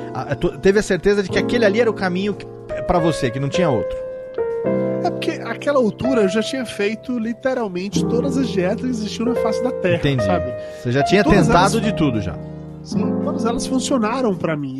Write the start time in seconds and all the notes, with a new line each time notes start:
Already playing: B2 A3 D#4 F4 B4
1.29 A#2 G#3 A#3
1.34 C#4
2.70 D#5
2.99 C#5
3.54 C5
4.38 A#4
4.64 C3 G3 A#3 E4 C5
6.04 E5
7.92 F2 D#3
7.99 G#3 G4
9.26 A#4
9.36 C5
10.18 D#5
11.00 F5
11.27 D#2 D#3 F#3
11.32 C#4
11.83 D#5
12.92 G#2
12.96 F#3 A3
13.03 C4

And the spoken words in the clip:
a- a- teve a certeza de que aquele ali era o caminho pra você, que não tinha outro? É porque aquela altura eu já tinha feito literalmente todas as dietas que existiam na face da Terra, Entendi. sabe? Você já tinha tentado elas- de tudo já. Sim, todas elas funcionaram pra mim.